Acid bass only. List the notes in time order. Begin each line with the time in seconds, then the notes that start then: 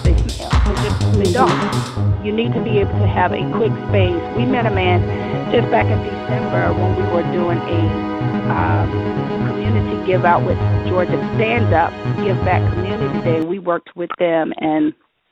0.05 G#2
0.18 G#1
0.53 B2
0.66 G#3
0.77 B2
0.90 F#2
1.01 G#2
1.14 G#1
1.25 G#2
1.38 G#3
1.49 C#3
1.62 G#3
1.73 B2
1.97 G#2
2.10 G#1
2.45 B2
2.58 G#3
2.69 B2
2.82 F#2
2.93 G#2
3.06 G#1
3.17 G#2
3.30 G#3
3.41 C#3
3.54 G#3
3.65 B2
3.89 G#2
4.02 G#1
4.37 B2
4.50 G#3
4.61 B2
4.74 F#2
4.85 G#2
4.98 G#1
5.09 G#2
5.22 G#3
5.33 C#3
5.46 G#3
5.57 B2
5.81 G#2
5.94 G#1
6.29 B2
6.42 G#3
6.53 B2
6.66 F#2
6.77 G#2
6.90 G#1
7.01 G#2
7.14 G#3
7.25 C#3
7.38 G#3
7.49 B2
7.73 G#2
7.86 G#1
8.21 B2
8.34 G#3
8.45 B2
8.58 F#2
8.69 G#2
8.82 G#1
8.93 G#2
9.06 G#3
9.17 C#3
9.30 G#3
9.41 B2
9.65 G#2
9.78 G#1
10.13 B2
10.26 G#3
10.37 B2
10.50 F#2
10.61 G#2
10.74 G#1
10.85 G#2
10.98 G#3
11.09 C#3
11.22 G#3
11.33 B2
11.57 G#2
11.70 G#1
12.05 B2
12.18 G#3
12.29 B2
12.42 F#2
12.53 G#2
12.66 G#1
12.77 G#2
12.90 G#3
13.01 C#3
13.14 G#3
13.25 B2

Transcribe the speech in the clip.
they smell. They just they Mhm. don't. You need to be able to have a quick space. We met a man just back in December when we were doing a um community give out with Georgia Stand Up Give Back Community Day. We worked with them and